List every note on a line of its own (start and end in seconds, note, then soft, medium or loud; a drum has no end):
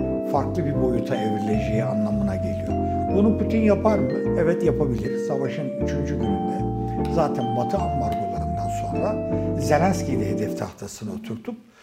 0.00 0.10 C2 medium
0.00 0.72 G3 medium
0.00 0.73 C4 medium
0.00 0.74 D4 medium
0.00 0.74 E4 medium
0.00 2.69 G4 medium
0.00 0.62 A4 medium
0.00 2.70 B4 medium
0.00 1.10 E5 medium
0.18 muted fingered electric bass stroke soft
0.36 0.70 G1 medium
0.72 0.93 B1 medium
0.72 1.96 G3 medium
0.72 1.97 C4 medium
0.72 1.97 D4 medium
0.72 1.97 E4 medium
0.72 1.98 C5 medium
1.15 1.47 G5 medium
1.46 1.52 F5 medium
1.53 1.71 C2 medium
1.53 2.73 E5 medium
1.74 1.89 C3 medium
2.12 2.28 C2 medium
2.30 2.64 F#1 medium
2.67 3.03 F1 medium
2.67 2.99 G#3 medium
2.67 2.99 C4 medium
2.67 3.00 D#4 medium
2.67 3.00 F4 medium
2.67 3.00 G4 medium
2.67 3.06 F5 medium
3.06 4.03 F1 medium
3.06 3.70 G#3 medium
3.06 3.70 C4 medium
3.06 3.70 D#4 medium
3.06 3.71 F4 medium
3.06 3.71 A#4 medium
3.06 3.49 D#5 medium
3.50 3.88 D5 medium
3.85 4.23 G#3 medium
3.85 4.24 C4 medium
3.85 4.25 D#4 medium
3.85 4.24 F4 medium
3.85 4.25 G4 medium
3.85 4.07 C5 medium
4.10 5.04 A#4 medium
4.24 4.44 A#1 medium
4.24 5.50 G#3 medium
4.24 5.50 B3 medium
4.24 5.50 D4 medium
4.24 5.50 F4 medium
4.24 5.51 A#4 medium
4.47 muted fingered electric bass stroke soft
4.65 4.99 B1 medium
5.05 5.44 A#4 medium
5.45 6.24 D5 medium
5.80 6.34 D#2 medium
5.80 6.12 G3 medium
5.80 6.12 A#3 medium
5.80 6.12 D4 medium
5.80 6.13 F4 medium
5.80 6.13 A4 medium
6.19 6.82 G3 medium
6.19 6.82 A#3 medium
6.19 6.83 D4 medium
6.19 6.83 F4 medium
6.19 6.83 A4 medium
6.23 7.39 G5 medium
6.41 muted fingered electric bass stroke soft
6.59 6.93 A#1 medium
6.97 7.17 D2 medium
6.97 8.21 G3 medium
6.97 8.21 A#3 medium
6.97 8.21 D4 medium
6.97 8.22 F4 medium
6.97 8.22 A4 medium
7.41 7.79 G5 medium
7.76 8.11 D#2 medium
7.76 8.98 F5 medium
8.36 8.52 D#2 medium
8.54 8.93 G#1 medium
8.91 9.27 G1 medium
8.91 9.23 F3 medium
8.91 9.23 B3 medium
8.91 9.24 D4 medium
8.91 9.24 E4 medium
8.91 9.24 A4 medium
8.95 9.74 E5 medium
9.30 10.27 G1 medium
9.30 9.93 F3 medium
9.30 9.94 B3 medium
9.30 9.94 D4 medium
9.30 9.94 E4 medium
9.30 9.95 A4 medium
9.73 10.62 D5 medium
10.07 10.62 F3 medium
10.07 10.62 B3 medium
10.07 10.62 D4 medium
10.07 10.62 E4 medium
10.07 10.62 G4 medium